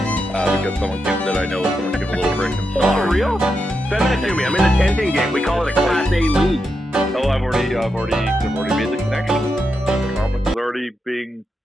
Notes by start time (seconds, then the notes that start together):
Already playing: A1 G2
0.02 C4 E4 C6
0.16 G1 G2 B5
0.32 G5
0.45 D3 G3 B3 D4 G4 D5 E5 G5
0.61 B3 G4 F#5
0.75 D2 D3 G5
0.91 B4
1.04 D3 G3 B3 D4 G4 D5 G5
1.20 G5
1.34 D2 D3 F#5
1.50 E5
1.63 D3 A3 D4 F#4 D5 F#5
1.79 D4 F#4 C5
1.93 B1 A2 D5
2.08 F#5
2.22 A1 D3 A3 D4 F#4 D5 F#5 A5
2.32 D6
2.42 C6
2.51 G1 G2 B5
2.81 D3 G3 B3 D4 G4 D5 G5
3.11 D2 D3
3.39 D3 G3 B3 D4 G4 D5 G5
3.56 F#5
3.70 C2 C3 G5
3.85 G#5
3.99 E3 G3 C4 E4 C5 G5 A5
4.14 C4 E4 B5
4.29 B1 G2 C6
4.44 B5
4.57 C2 E3 G3 C4 E4 C5 G5 A5
4.74 G#5
4.87 D2 D3 F#5
5.03 E5
5.16 D3 A3 D4 F#4 C5 D5 F#5
5.32 D4 F#4 B4
5.46 A1 A2 A4
5.62 D5
5.75 D3 A3 D4 F#4 D5 F#5
5.91 D4 F#4 A5
6.05 G1 G2 B5
6.21 D6
6.34 D3 G3 B3 D4 G4 D5 G5
6.50 B3 G4
6.64 D2 D3
6.93 D3 G3 B3 D4 G4 D5 G5
7.09 B3 G4
7.23 G1 G2
7.52 A1 D3 G3 B3 D4 G4
7.67 B3 G4
7.82 B1 B2
7.97 C5
8.11 C2 C3 G3 B3 D4 E5
8.27 G5
8.40 D2 D3 F#5
8.56 E5
8.69 D3 A3 D4 F#4 D5
8.84 D4 F#4 C5
8.99 A1 A2 D5
9.15 F#4
9.27 D3 A3 D4 F#4 A4
9.43 D4 F#4 D5
9.57 C2 C3 E5
9.73 D5
9.86 E3 G3 C4 E4 C5
10.02 B4
10.16 G1 G2 C5
10.45 E3 G3 C4 E4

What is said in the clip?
uh, because someone came that I know someone came to Little Brick and Oh, saw for real? Send that to me. I'm in the tenting game. We call it a Class A league. Oh, I've already, I've already, I've already made the connections. Commerce is already being